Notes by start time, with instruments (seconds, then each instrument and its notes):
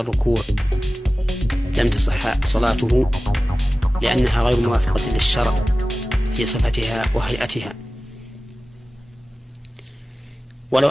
0.13 sub bass F#1, acid bass F#2, kick, closed hi-hat
0.26 acid bass F#2
0.36 acid bass F#2, open hi-hat
0.48 sub bass F#1, acid bass G#2, closed hi-hat
0.59 acid bass F#2, kick, clap, closed hi-hat
0.72 acid bass F#2, kalimba F#4, closed hi-hat
0.82 sub bass F#1, open hi-hat
0.95 closed hi-hat
1.05 acid bass F#2, kick, closed hi-hat
1.18 sub bass E1, acid bass F#3
1.29 acid bass F#3, open hi-hat
1.41 sub bass F#1, acid bass F#2, closed hi-hat
1.51 acid bass F#2, kalimba C#4, kick, clap, closed hi-hat
1.64 sub bass F#1, acid bass F#2
1.75 acid bass F#2, open hi-hat
1.87 acid bass G#2, closed hi-hat
1.98 sub bass F#1, acid bass F#2, kick, closed hi-hat
2.10 acid bass F#2
2.21 open hi-hat
2.33 sub bass F#1, closed hi-hat
2.43 acid bass F#2, kick, clap, closed hi-hat
2.56 acid bass F#3, kalimba B3, closed hi-hat
2.67 sub bass F#1, acid bass F#3, kalimba B3, open hi-hat
2.79 acid bass F#2, closed hi-hat
2.90 acid bass F#2, kick, closed hi-hat
3.02 sub bass E1, acid bass F#2
3.13 acid bass F#2, open hi-hat
3.26 sub bass F#1, acid bass G#2, closed hi-hat
3.36 acid bass F#2, kick, clap, closed hi-hat
3.49 sub bass F#1, acid bass F#2
3.59 open hi-hat
3.72 closed hi-hat
3.82 sub bass F#1, acid bass F#2, ambient pad C#3 A3 F#4, kick, closed hi-hat
3.95 acid bass F#3
4.05 acid bass F#3, open hi-hat
4.18 sub bass F#1, acid bass F#2, closed hi-hat
4.28 acid bass F#2, kick, clap, closed hi-hat
4.41 acid bass F#2, closed hi-hat
4.52 sub bass F#1, acid bass F#2, open hi-hat
4.64 acid bass G#2, closed hi-hat
4.74 acid bass F#2, kick, closed hi-hat
4.87 sub bass E1, acid bass F#2
4.98 open hi-hat
5.10 sub bass F#1, closed hi-hat
5.20 acid bass F#2, kick, clap, closed hi-hat
5.33 sub bass F#1, acid bass F#3
5.44 acid bass F#3, open hi-hat
5.56 acid bass F#2, closed hi-hat
5.67 kick, closed hi-hat
5.79 closed hi-hat
5.90 open hi-hat
6.03 closed hi-hat
6.13 kick, clap, closed hi-hat
6.26 closed hi-hat
6.36 open hi-hat
6.49 closed hi-hat
6.59 kick, closed hi-hat
6.82 open hi-hat
6.95 closed hi-hat
7.05 kick, clap, closed hi-hat
7.29 open hi-hat
7.41 closed hi-hat